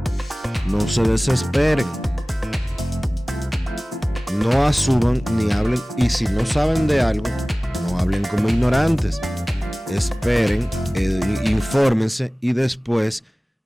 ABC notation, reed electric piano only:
X:1
M:4/4
L:1/16
Q:"Swing 16ths" 1/4=121
K:Gdor
V:1 name="Reed electric piano"
[F,G,B,DF] z4 z [F,G,B,DF]4 [F,G,B,DA] z2 [F,G,B,DF] z [F,G,B,DF] | [F,A,CEF] z4 z [F,A,Ce]4 [F,A,CEF] z2 [F,A,CEF] z [F,A,CEF] | [F,G,B,DF] z4 z [F,G,B,DF]4 [F,G,B,DA] z2 [F,G,B,DF] z [F,G,B,DF] | [F,A,CEF] z4 z [F,A,CFe]4 [F,A,CEF]2 z2 [F,A,CEF] z |
[F,G,B,DF] z4 z [F,G,B,DF]4 [F,G,B,DA] z2 [F,G,B,DF] z [F,G,B,DF] | [F,A,CEF] z4 z [F,A,CFe]4 [F,A,CEF] z2 [F,A,CEF] z [F,A,CEF] |]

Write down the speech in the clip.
No se desesperen. No asuman ni hablen. Y si no saben de algo, no hablen como ignorantes. Esperen, eh, infórmense y después